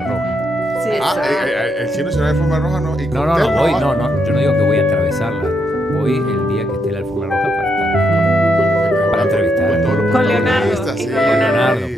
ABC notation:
X:1
M:3/4
L:1/16
Q:1/4=92
K:Bm
V:1 name="Clarinet"
e6 d2 c4 | B6 z2 e2 d2 | c6 B2 A4 | G6 z2 g2 f2 |
[K:Edor] e6 d2 c4 | B6 z2 e2 d2 |]
V:2 name="Grand piano"
B,, F, D F B F D F B F D F, | D,, D, B, D F B F B F D B, D, | G,, D, B, D G D B, D G D B, D, | B,, G, D G B G D G B G D G, |
[K:Edor] G,, E, B, E G B G B G E B, E, | ^G,, ^G, D ^E B E D E B E D G, |]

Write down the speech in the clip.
roja. Sí, Ah, eh, eh, el chino se va de forma roja, ¿no? Y No, no, no, voy, no, no, yo no digo que voy a atravesarla. Voy el día que esté la alfombra roja para estar ahí con, Con, con- para entrevistar. con todos los Con Leonardo, protagonistas, y sí. con Leonardo.